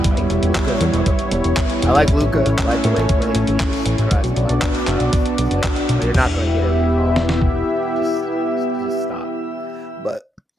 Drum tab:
CC |----------------|----------------|----------------|x---------------|
HH |xxxxxxxxxxxxxxxx|xx-xxxxxxxxxxxxx|xxxxxxxxxxxxxxxx|----------------|
CP |----x-------x---|----x-------x---|----x-x-----x---|----------------|
SD |----------------|----------------|----------------|--------oo------|
BD |o---o---o---o---|o---o---o---o---|o---o---o---o---|o---------o-----|

CC |----------------|
HH |----------------|
CP |----------------|
SD |----------------|
BD |----------------|